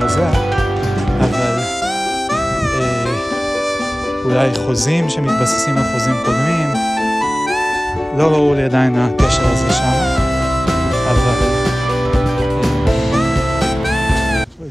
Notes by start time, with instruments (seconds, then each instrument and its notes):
Already playing: overdriven electric guitar B2 F#3 B3 D4 F#4, grand piano B4 D5 F#5
0.01 mandolin E5
0.08 picked electric bass F#1, steel-string acoustic guitar B3 D4 F#4, closed hi-hat, tambourine
0.17 mandolin C#5
0.33 picked electric bass G1, steel-string acoustic guitar G2 D3 F3 G3 B3 G4, grand piano B4 F5 G5, mandolin B4, kick, closed hi-hat, tambourine
0.52 mandolin G4
0.56 picked electric bass G1, steel-string acoustic guitar G3 B3 G4, grand piano B4 F5 G5, kick, closed hi-hat, tambourine
0.61 steel-string acoustic guitar F3
0.82 picked electric bass G1, steel-string acoustic guitar F3 G3 B3 G4, high tom, tambourine
0.97 snare
1.07 picked electric bass B1, steel-string acoustic guitar F3 G3 B3 G4, kick, tambourine
1.21 snare
1.32 steel-string acoustic guitar C3 G3 C4 E4 G4, harmonica E5
1.58 steel-string acoustic guitar C4 E4 G4, harmonica F5
1.82 steel-string acoustic guitar G3 C4 E4 G4, harmonica G5
2.06 steel-string acoustic guitar C4 E4 G4
2.29 steel-string acoustic guitar C3 G3 C4 E4 G4, harmonica E5
2.55 steel-string acoustic guitar C4 E4 G4
2.80 steel-string acoustic guitar G3 C4 E4 G4, harmonica E5
3.05 steel-string acoustic guitar C4 E4 G4, harmonica D5
3.30 steel-string acoustic guitar B3 D4 G4 B4
3.55 steel-string acoustic guitar D4 G4 B4
3.79 steel-string acoustic guitar B3 D4 G4 B4
4.03 steel-string acoustic guitar D4 G4 B4
4.29 steel-string acoustic guitar B3 D4 G4 B4
4.53 steel-string acoustic guitar D4 G4 B4
4.78 steel-string acoustic guitar B3 D4 G4 B4
5.02 steel-string acoustic guitar A3 C4 E4 A4
5.27 steel-string acoustic guitar C3 E3 A3 C4 E4 A4, harmonica E5
5.51 steel-string acoustic guitar A3 C4 E4 A4
5.75 steel-string acoustic guitar A3 C4 E4 A4, harmonica E5
5.99 steel-string acoustic guitar A3 C4 E4 A4
6.13 harmonica D5
6.24 steel-string acoustic guitar C3 E3 A3 C4 E4 A4, harmonica E5
6.49 steel-string acoustic guitar A3 C4 E4 A4
6.73 steel-string acoustic guitar A3 C4 E4 A4, harmonica G5
6.98 steel-string acoustic guitar A3 C4 E4 A4, harmonica A5
7.22 steel-string acoustic guitar D3 D4 F#4 A4, harmonica B5
7.47 steel-string acoustic guitar D4 F#4 A4, harmonica A5
7.71 steel-string acoustic guitar D3 D4 F#4 A4
7.96 steel-string acoustic guitar D4 F#4 A4
8.21 steel-string acoustic guitar D3 D4 F#4 A4
8.45 steel-string acoustic guitar D4 F#4 A4
8.70 steel-string acoustic guitar D3 D4 F#4 A4
8.94 steel-string acoustic guitar D4 F#4 A4
9.19 picked electric bass C2, steel-string acoustic guitar C3 E3 G3 C4 E4 C5, grand piano G4 C5 E5 G5, harmonica E5, kick, crash
9.32 closed hi-hat
9.44 picked electric bass C2, steel-string acoustic guitar G3 C4 E4 C5, grand piano G4 C5 E5 G5, kick, closed hi-hat, tambourine
9.56 closed hi-hat, tambourine
9.68 picked electric bass C2, overdriven electric guitar C3 E3, steel-string acoustic guitar G3 C4 E4 C5, harmonica G5, snare, closed hi-hat, tambourine
9.92 steel-string acoustic guitar G3 C4 E4 C5, closed hi-hat, tambourine
10.06 harmonica F5
10.16 picked electric bass C2, steel-string acoustic guitar C3 E3 G3 C4 E4 C5, harmonica E5, kick, closed hi-hat
10.31 tambourine
10.41 steel-string acoustic guitar G3 C4 E4 C5, closed hi-hat
10.54 closed hi-hat
10.66 picked electric bass E2, steel-string acoustic guitar G3 C4 E4 C5, harmonica E5, snare, closed hi-hat, tambourine
10.79 closed hi-hat
10.91 picked electric bass A#1, steel-string acoustic guitar G3 C4 E4 C5, harmonica D5, closed hi-hat, tambourine
11.16 picked electric bass B1, steel-string acoustic guitar B3 D4 G4 B4, grand piano G4 B4 D5 G5, kick, closed hi-hat
11.28 snare, closed hi-hat
11.40 picked electric bass B1, steel-string acoustic guitar D4 G4 B4, grand piano G4 B4 D5 G5, kick, closed hi-hat, tambourine
11.53 closed hi-hat
11.64 picked electric bass B1, steel-string acoustic guitar B3 D4 G4 B4, mandolin G4, snare, closed hi-hat, tambourine
11.81 mandolin D5
11.89 steel-string acoustic guitar D4 G4 B4, closed hi-hat, tambourine
12.03 mandolin E5, tambourine
12.13 picked electric bass B1, steel-string acoustic guitar B3 D4 G4 B4, kick, closed hi-hat
12.26 mandolin G5, closed hi-hat, tambourine
12.37 steel-string acoustic guitar D4 G4 B4, closed hi-hat
12.42 mandolin B5
12.50 closed hi-hat
12.62 picked electric bass D2, steel-string acoustic guitar B3 D4 G4 B4, snare, closed hi-hat, tambourine
12.76 tambourine
12.86 picked electric bass C2, overdriven electric guitar C3 E3, steel-string acoustic guitar C4 E4 A4, grand piano E4 A4 C5 E5, kick, tambourine, crash
12.91 steel-string acoustic guitar A3
12.99 tambourine
13.12 picked electric bass C2, steel-string acoustic guitar C3 E3 A3 C4 E4 A4, harmonica E5
13.24 closed hi-hat
13.35 picked electric bass C2, steel-string acoustic guitar C4 E4 A4, grand piano E4 A4 C5 E5, kick, closed hi-hat, tambourine
13.40 steel-string acoustic guitar A3
13.48 closed hi-hat, tambourine
13.60 picked electric bass C2, overdriven electric guitar C3 E3, steel-string acoustic guitar A3 C4 E4, harmonica G5, snare, closed hi-hat, tambourine
13.64 steel-string acoustic guitar A4
13.84 steel-string acoustic guitar A3 C4 E4 A4, harmonica A5, closed hi-hat, tambourine
13.97 tambourine
14.09 picked electric bass C2, steel-string acoustic guitar C3 E3 A3 C4 E4 A4, kick, closed hi-hat
14.21 tambourine
14.34 steel-string acoustic guitar A3 C4 E4 A4, harmonica G5, closed hi-hat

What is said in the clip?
הזה, אבל אולי חוזים שמתבססים על חוזים קודמים, לא ברור לי עדיין הקשר הזה שמה, אבל... אמ, אוי,